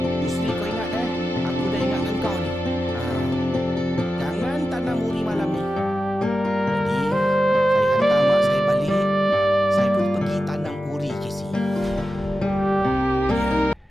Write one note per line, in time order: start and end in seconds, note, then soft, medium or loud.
0.00 5.72 F2 medium
0.00 0.47 C3 medium
0.00 0.47 F3 medium
0.00 5.72 F3 medium
0.00 0.92 C4 soft
0.00 0.48 D4 medium
0.00 5.72 D4 medium
0.00 5.72 A4 medium
0.05 0.27 A4 medium
0.27 0.49 A4 medium
0.48 2.23 F3 medium
0.48 1.59 D4 medium
0.48 0.70 A4 medium
0.71 1.13 A4 medium
0.93 1.79 C4 medium
1.15 1.80 A4 soft
1.36 2.23 C3 medium
1.59 2.24 D4 medium
1.80 2.18 C4 medium
1.80 2.01 A4 medium
2.02 2.18 A4 medium
2.23 3.96 F3 medium
2.23 3.31 D4 medium
2.23 2.45 A4 medium
2.46 2.87 A4 medium
2.65 3.53 C4 medium
2.89 3.53 A4 medium
3.10 3.98 C3 medium
3.32 3.97 D4 medium
3.54 4.40 C4 medium
3.54 3.76 A4 medium
3.77 3.98 A4 medium
3.98 5.53 F3 medium
3.98 5.09 D4 medium
3.98 4.19 A4 medium
4.20 4.63 A4 medium
4.41 5.70 C4 medium
4.64 5.71 A4 medium
4.86 5.31 C3 medium
5.10 6.44 D4 medium
5.31 5.54 D#3 medium
5.31 6.25 G4 medium
5.54 5.76 F3 medium
5.76 7.54 G2 medium
6.21 7.11 G3 medium
6.21 7.99 A#3 medium
6.21 7.14 A#4 medium
6.45 8.21 F4 medium
6.67 8.42 D3 medium
7.11 7.99 G3 medium
7.11 8.00 C5 loud
7.55 9.31 G2 medium
7.99 8.87 G3 medium
7.99 9.78 A#3 medium
7.99 8.85 D5 loud
8.22 9.27 F4 soft
8.43 9.27 D3 medium
8.88 9.77 G3 medium
8.88 10.62 D5 loud
9.32 11.08 G2 medium
9.77 10.65 G3 medium
9.77 11.53 A#3 medium
9.99 11.75 F4 medium
10.21 11.96 D3 medium
10.65 11.52 G3 medium
11.10 12.84 G2 medium
11.53 12.40 G3 medium
11.53 13.28 A#3 medium
11.76 12.79 F4 medium
11.98 12.79 D3 medium
12.41 12.79 G3 medium
12.41 13.32 G4 medium
12.84 13.73 C2 medium
12.84 13.73 C3 medium
12.84 13.72 C3 medium
12.84 13.73 D#4 medium
12.84 13.73 A#4 medium
13.29 13.73 G3 medium
13.29 13.73 A#3 medium
13.29 13.73 A#4 loud
13.51 13.73 D#4 medium